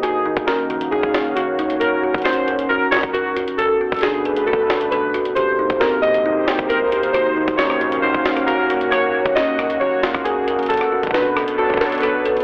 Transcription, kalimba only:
\new Staff \with { instrumentName = "Kalimba" } { \time 4/4 \key ges \lydian \tempo 4 = 135 ges'8 ees'8 des'16 r16 ges'8 ees'8 des'8 ges'8 ees'16 r16 | bes'8 ges'8 des'16 r16 bes'8 ges'8 r8 bes'8 ges'16 r16 | a'8 fis'8 d'16 r16 a'8 fis'8 d'8 a'8 fis'16 r16 | g'8 ees'8 c'16 r16 g'8 ees'8 c'16 r16 bes'8 g'16 r16 |
ges'8 ees'8 des'16 r16 ges'8 ees'8 des'8 ges'8 ges'8 | bes'8 ges'8 des'16 r16 bes'8 ges'8 des'8 bes'8 bes'8 | a'8 fis'8 d'16 r16 a'8 fis'8 d'8 a'8 a'8 | }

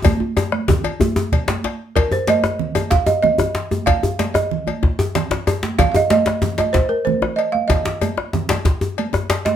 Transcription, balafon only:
\new Staff \with { instrumentName = "Balafon" } { \time 12/8 \key ees \mixolydian \tempo 4. = 125 r1. | bes'8 c''8 ees''2 f''8 ees''8 ees''2 | f''4. ees''2 r2 r8 | f''16. f''32 ees''8 ees''4. ees''8 c''8 bes'8 c''4 ees''8 f''8 |
ees''1 r4. ees''8 | }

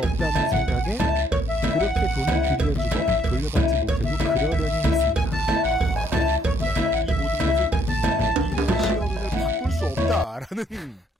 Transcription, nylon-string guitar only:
\new Staff \with { instrumentName = "Nylon-string guitar" } { \time 4/4 \key a \major \tempo 4 = 187 r4 <a cis' e'>8 r4. <a cis' e'>8 r8 | r4 <a cis' e'>8 r4. <a cis' e'>8 r8 | r4 <a cis' e'>8 r4. <a cis' e'>8 r8 | r4 <a cis' e'>8 r4. <a cis' e'>8 r8 |
r4 <a cis' e'>8 r4. <a cis' e'>8 r8 | r4 <a cis' e'>8 r4. <a cis' e'>8 r8 | r4 <a cis' e'>8 r4. <a cis' e'>8 r8 | r4 <a cis' e'>8 r4. <a cis' e'>8 r8 | }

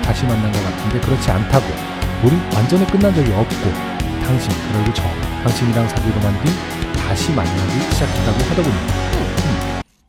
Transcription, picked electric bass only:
\new Staff \with { instrumentName = "Picked electric bass" } { \clef bass \time 4/4 \key fis \mixolydian \tempo 4 = 122 fis,,2 fis,,2 | fis,,2 fis,,2 | e,,2 e,,2 | e,,2 e,,2 |
fis,,8 fis,,4. fis,,4 fis,,4 | }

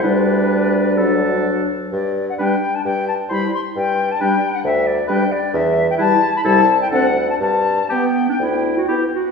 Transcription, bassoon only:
\new Staff \with { instrumentName = "Bassoon" } { \clef bass \time 4/4 \key g \major \tempo 4 = 128 d,2.~ d,8 r8 | g,4 r4 g,4 r4 | g,4 r4 d,4 r4 | e,4 r4 c,4 d,4 |
g,4 r4 d,4 r4 | }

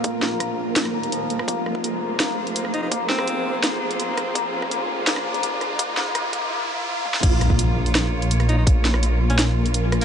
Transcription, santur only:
\new Staff \with { instrumentName = "Santur" } { \time 4/4 \key bes \minor \tempo 4 = 167 f'8 bes'8 r4. bes'8 f8 r8 | bes4 bes'8 r8 bes4 bes'8 r8 | bes4 bes'8 r8 bes4 bes'8 r8 | bes4 bes4 bes4 bes4 |
bes8 bes8 bes8 bes8 r2 | r1 | r1 | }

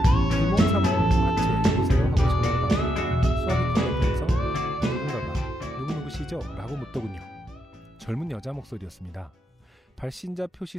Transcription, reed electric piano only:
\new Staff \with { instrumentName = "Reed electric piano" } { \time 4/4 \key a \mixolydian \tempo 4 = 113 <b cis' e' g'>4 <b cis' e' g'>4 <b cis' e' g'>4 <b cis' e' fis'>4 | <b d' fis' gis'>4 <b d' fis'>4 <b d' fis' gis'>4 <b d' fis' gis'>4 | <c' e' fis' a'>4 <c' e' fis' a'>4 <c' e' fis' a'>4 <c' e' fis' a'>4 | <cis' e' g' b'>4 <cis' e' g' b'>4 <cis' e' g' b'>4 <cis' e' g' b'>4 |
<cis' e' g' b'>4 <cis' e' g' b'>4 <d' fis' gis' b'>4 <d' fis' gis' b'>4 | }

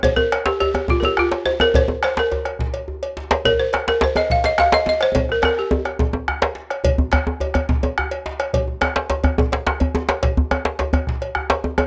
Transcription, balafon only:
\new Staff \with { instrumentName = "Balafon" } { \time 12/8 \key bes \mixolydian \tempo 4. = 141 c''8 bes'4 g'8 g'4 f'16. bes'32 g'8 f'4 c''8 bes'8 | c''4 c''8 bes'2 r2 r8 | bes'8 c''4 bes'8 c''8 ees''8 f''8 ees''8 f''8 ees''8 ees''8 c''8~ | c''8 bes'8 bes'8 g'2. r4. |
r1. | r1. | r1. | }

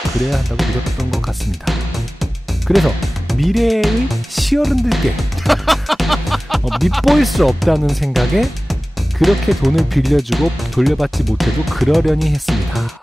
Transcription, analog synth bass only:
\new Staff \with { instrumentName = "Analog synth bass" } { \clef bass \time 4/4 \key bes \dorian \tempo 4 = 111 bes,,16 r16 bes,,8 bes,,8 bes,,16 r16 bes,16 bes,,16 bes,,16 r16 bes,,8 bes,16 r16 | bes,,16 r16 bes,,8 bes,,8 bes,,16 r16 bes,16 bes,,16 bes,,16 r16 bes,,8 bes,16 r16 | aes,,16 r16 aes,,8 aes,,8 aes,,16 r16 aes,16 aes,,16 aes,,16 r16 aes,,8 aes,16 r16 | aes,,16 r16 aes,,8 aes,,8 aes,,16 r16 aes,16 aes,,16 aes,,16 r16 aes,,8 aes,,8 |
bes,,16 r16 bes,,8 bes,,8 bes,,16 r16 bes,16 bes,,16 bes,,16 r16 bes,,8 bes,16 r16 | bes,,16 r16 bes,,8 bes,,8 bes,,16 r16 bes,16 bes,,16 bes,,16 r16 bes,,8 bes,16 r16 | }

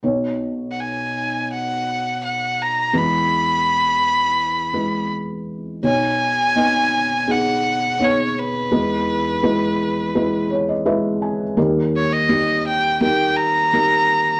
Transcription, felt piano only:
<<
  \new Staff \with { instrumentName = "Felt piano" } { \time 4/4 \key b \major \tempo 4 = 83 << { r1 | r1 | r1 | r2 r8 cis''16 dis''16 e''8 gis''8 |
r1 | } \\ { <b dis' cis''>1 | <gis e' b'>2~ <gis e' b'>8 <gis e' b'>4. | <b dis' cis''>4 <b dis' dis''>4 <b dis' gis'>4 <b dis' cis''>4 | <gis e' b'>4 <gis e' b'>4 <gis e' b'>4 <gis e' b'>4 |
<g dis' ais'>4 <g dis' g'>4 <g dis' ais'>4 <g dis' ais'>4 | } >> }
  \new Staff \with { instrumentName = "Felt piano" } { \clef bass \time 4/4 \key b \major <b,, b,>1 | <e, e>1 | <b,, b,>1 | <e, e>1 |
<dis, dis>1 | }
>>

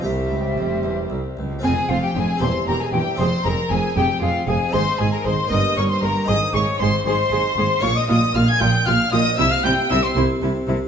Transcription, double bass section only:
\new Staff \with { instrumentName = "Double bass section" } { \clef bass \time 6/8 \key f \minor \tempo 4. = 77 c,8 des,8 f,,8 e,,8 c,8 des,8 | f,,8 f,,8 f,,8 e,,8 e,,8 e,,8 | f,,8 f,,8 f,,8 f,,8 f,,8 f,,8 | aes,,8 aes,,8 aes,,8 g,,8 g,,8 g,,8 |
aes,,8 aes,,8 aes,,8 aes,,8 aes,,8 aes,,8 | bes,,8 bes,,8 bes,,8 bes,,8 bes,,8 bes,,8 | c,8 c,8 c,8 c,8 c,8 c,8 | }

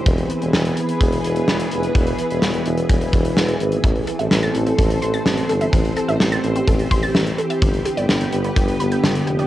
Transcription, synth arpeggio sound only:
\new Staff \with { instrumentName = "Synth arpeggio sound" } { \time 4/4 \key a \minor \tempo 4 = 127 r1 | r1 | e16 r16 a'16 e''16 r16 a'''16 r16 c'16 a'16 r16 c'''16 a'''16 e16 r16 a'16 e''16 | e16 r16 a'16 e''16 r16 a'''16 r16 c'16 a'16 r16 c'''16 a'''16 e16 r16 a'16 e''16 |
d16 r16 g'16 d''16 r16 g'''16 r16 b16 g'16 r16 b''16 g'''16 d16 r16 g'16 d''16 | }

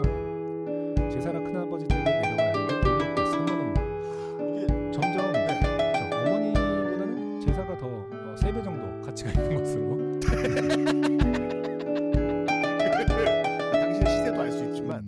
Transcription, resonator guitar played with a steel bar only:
\new Staff \with { instrumentName = "Resonator guitar played with a steel bar" } { \time 12/8 \key e \dorian \tempo 4. = 64 r2. g''16 e''16 g''16 e''16 g'16 c''16 g'16 e'16 g'16 e'16 e'8 | r2 g''16 d''16 e''16 g''16 d''16 e''16 g''16 d''16 e''8 d''4. | r1. | r2 g''16 d''16 e''16 g''16 d''16 e''16 g''16 d''16 e''8 e''4. | }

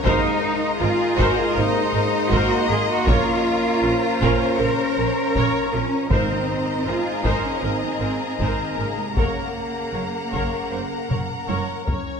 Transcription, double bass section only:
\new Staff \with { instrumentName = "Double bass section" } { \clef bass \time 4/4 \key aes \mixolydian \tempo 4 = 79 aes,,8 r8 aes,,8 aes,,8 aes,,8 aes,,8 aes,,8 aes,,8 | bes,,8 r8 bes,,8 bes,,8 bes,,8 bes,,8 bes,,8 bes,,8 | aes,,8 r8 aes,,8 aes,,8 aes,,8 aes,,8 aes,,8 aes,,8 | ges,,8 r8 ges,,8 ges,,8 ges,,8 ges,,8 ges,,8 ges,,8 | }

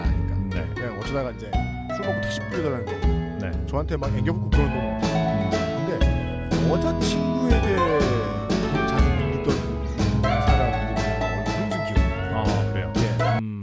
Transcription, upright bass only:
\new Staff \with { instrumentName = "Upright bass" } { \clef bass \time 3/4 \key a \major \tempo 4 = 121 fis,,4 gis,,4 ais,,4 | b,,2. | e,4 cis,4 b,,4 | a,,2. |
e,,2. | fis,,4 gis,,4 fis,,4 | e,,4 cis,4 b,,4 | a,,2. |
fis,,4 gis,,4 ais,,4 | }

